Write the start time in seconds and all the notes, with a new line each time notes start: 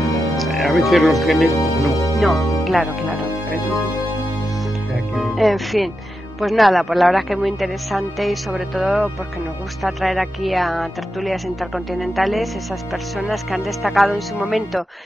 Already playing: D#2 C#3 D#3 G3 D#4 A#4 G5
0.13 G3 C#5
0.36 C4 D#4 G4
0.59 C#5
0.81 C#4 G4 A#4 D#5 C#6
1.06 C#5 D#5
1.29 C#4 D#4 C#6
1.51 C#5 D#5
1.76 A#4 C#6
2.00 C#5 D#5
2.23 C#4 G4 D#5 C#6
2.50 D#4 C#5
2.74 G#1 G#2 G#3 C4 D#4 C5 G#5
2.98 D#3 C5
3.22 G#3 D#4
3.47 D#4 C5
3.69 G#4 C5 D#5 C6
3.95 G#4 C5
4.17 C4 D#5
4.41 G#4 C5
4.65 G#4 D#5
4.89 G#4 C5
5.12 C4 G#4 C5 D#5 C6
5.37 G#3 C5
5.44 C3
5.48 G3 D#4
5.57 C2 C3 D#3 D#4 G4 C5 D#5
6.98 C4 D#4 G4
10.80 A#2
10.84 A#3
10.88 F4
10.93 A#1 A#2 D#3 D#5
10.98 D#4 A#4 F5
12.33 F3 D#4 A#4